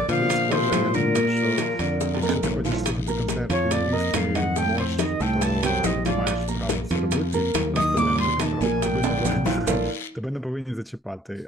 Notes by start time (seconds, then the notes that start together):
0.09 A#2 D3 F3 D4 D5 F5, high bongo, high timbale, short guiro, maracas
0.30 high bongo, high conga, low conga, high timbale, long guiro, maracas
0.50 C3 F3 F4 C5 F5, high conga, low conga, high timbale, maracas
0.72 A#2, high bongo, low bongo, high conga, high timbale, low timbale, short guiro, maracas
0.93 A#2 D3 D4 A#4 D5, high bongo, high conga, short guiro, maracas
1.15 A#2 A#3 A#4, high bongo, high conga, high timbale, long guiro, maracas
1.37 high bongo, high conga, maracas
1.58 F3 F4 F5, high bongo, high conga, high timbale, low timbale, short guiro, maracas
1.79 F2 D3 D4 D5, high bongo, high conga, high timbale, short guiro, maracas
2.00 high bongo, high conga, high timbale, long guiro, maracas
2.14 high timbale
2.22 A#3 A#4 A#5, high conga, maracas
2.29 high timbale
2.43 A#1, high bongo, low bongo, low conga, low timbale, short guiro, maracas
2.64 F3 F4 F5, high bongo, low conga, short guiro, maracas
2.72 low timbale
2.86 high bongo, high conga, high timbale, long guiro, maracas
3.07 A#3 A#4 A#5, high bongo, high conga, maracas
3.28 high bongo, high conga, high timbale, low timbale, short guiro, maracas
3.50 F2 F3 F4 C#5 F5, high bongo, high conga, high timbale, short guiro, maracas
3.71 D5, high bongo, high conga, low conga, high timbale, long guiro, maracas
3.92 A#3 A#4 D#5 A#5, high bongo, high conga
4.14 F2 F5, high bongo, low bongo, high conga, high timbale, low timbale, short guiro, maracas
4.35 D#3 D#4 D#5 F#5, high conga, high timbale, short guiro, maracas
4.56 A2 A3 A4 G5, high bongo, high conga, long guiro, maracas
4.78 C5, high conga, high timbale
4.98 D#3 D#4 D#5, high bongo, high conga, high timbale, low timbale, short guiro, maracas
5.20 C2 A2 A3 A4 G5, high bongo, high conga, short guiro, maracas
5.41 A5, high bongo, high conga, high timbale, long guiro, maracas
5.63 C3 C4 C5 G5, high bongo, high conga, high timbale, maracas
5.84 A#1 D#5, high bongo, low bongo, high conga, low timbale, short guiro, maracas
6.05 F3 F4 D5 F5, high bongo, high conga, high timbale, short guiro, maracas
6.26 high bongo, high conga, high timbale, long guiro, maracas
6.48 A#3 A#4 A#5, high bongo, high conga, maracas
6.69 high bongo, high conga, high timbale, low timbale, short guiro, maracas
6.90 F2 F3 F4 F5, high bongo, high conga, high timbale, short guiro, maracas
7.11 high bongo, high conga, low conga, high timbale, long guiro, maracas
7.33 A#3 A#4 A#5, high bongo, high conga, low conga, maracas
7.54 D#2, high bongo, low bongo, high conga, high timbale, low timbale, short guiro, maracas
7.76 D#3 D#4 D#5 D#6, high conga, high timbale, short guiro, maracas
7.97 A#2 A#3 A#4 D6, high bongo, long guiro, maracas
8.18 C6, high conga, high timbale
8.39 D#3 D#4 D#5 A5, high bongo, high conga, high timbale, low timbale, short guiro, maracas
8.61 A#1 A#2 A#3 A#4 G#5, high bongo, high conga, short guiro, maracas
8.82 G5, high bongo, high conga, high timbale, long guiro, maracas
9.03 D3 D4 D5, high bongo, high conga, high timbale, maracas
9.18 low bongo
9.24 A#1, high conga, high timbale, short guiro, maracas
9.32 low bongo
9.45 F3 F4 F5, low bongo, high conga, low timbale, short guiro, maracas
9.66 A#1 A#3 F4 A4 A#4 D5 F5, low bongo, low conga, low timbale, long guiro, maracas